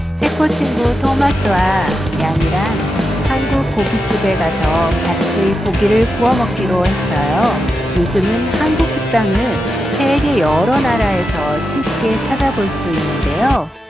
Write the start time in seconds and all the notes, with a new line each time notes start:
0.22 snare
0.49 snare
0.63 snare
0.77 snare
1.05 snare
1.19 snare
1.30 G1 G2 D3 G3 B3 D4 G4 B4, kick, open hi-hat
1.57 C2 C3 G3 B3 C4 D4 G4 B4, kick
1.86 G1 G2 D3 B3 D4 G4 B4, snare, open hi-hat
2.13 G1 G2 D3 B3 D4 G4 B4
2.41 G1 G2 D3 G3 B3 D4 G4 B4, kick, open hi-hat
2.67 B3 D4 G4 B4
2.96 B3 D4 G4 B4, snare, open hi-hat
3.24 G2 G3 B3 D4 G4 B4, kick
3.52 G1 G2 D3 B3 D4 G4 B4, kick, open hi-hat
3.79 C2 C3 G3 C4 G4 C5
4.09 snare, open hi-hat
4.35 G3 C4 G4 C5
4.62 D2 D3 A3 B3 D4 G4 B4, kick, open hi-hat
4.90 F2 F3 C4 F4 C5, kick
5.19 snare, open hi-hat
5.46 G1 G2 D3 B3 D4 G4 B4
5.74 C2 C3 G3 C4 G4 C5, kick, open hi-hat
6.01 F2 F3 G3 C4 F4 G4 C5, kick
6.30 C2 C3 G3 C4 G4 C5, snare, open hi-hat
6.57 C2 C3 G3 C4 G4 C5
6.85 C2 C3 G3 C4 G4 C5, kick, open hi-hat
7.15 G3 C4 G4 C5
7.41 G3 C4 G4 C5, snare, open hi-hat
7.68 C3 G3 C4 G4 C5, kick
7.96 C2 C3 G3 C4 G4 C5, kick, open hi-hat
8.12 snare
8.23 F2 F3 C4 F4 C5
8.52 snare, open hi-hat
8.78 C3 G3 C4 G4 C5, kick
9.08 open hi-hat
9.34 A#2 F3 A#3 F4 A#4, kick
9.65 snare
9.91 F3 A#3 F4 A#4, snare
10.07 snare
10.17 G1 G2 D3 G3 B3 D4 G4, kick, open hi-hat
10.43 G1 G3 B3 D4 G4 A4
10.62 B4
10.72 B1 G2 E3 G3 B3 D4 G4 D5, snare, open hi-hat
10.88 E5
10.98 B1 G2 D3 G3 B3 D4 G4, kick
11.28 G1 G2 F3 G3 B3 D4 G4, kick, open hi-hat
11.55 G1 G3 B3 D4 G4
11.82 C2 G2 E3 G3 B3 D4 G4, open hi-hat
11.87 snare
12.00 B4
12.10 C2 G2 D3 G3 B3 D4 G4
12.27 A4
12.38 G1 G2 D3 G3 B3 D4 G4, kick, open hi-hat
12.56 snare
12.66 G1 G3 B3 D4 G4
12.94 G1 G2 E3 G3 B3 D4 G4, open hi-hat
12.98 snare
13.21 G1 G2 D3 G3 B3 D4 G4, kick
13.48 G1 G2 F3 G3 B3 D4 G4, kick, open hi-hat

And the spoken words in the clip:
체코 친구 토마스와 얀이랑 한국 고깃집에 가서 같이 고기를 구워 먹기로 했어요. 요즘은 한국 식당을 세계 여러 나라에서 쉽게 찾아볼 수 있는데요.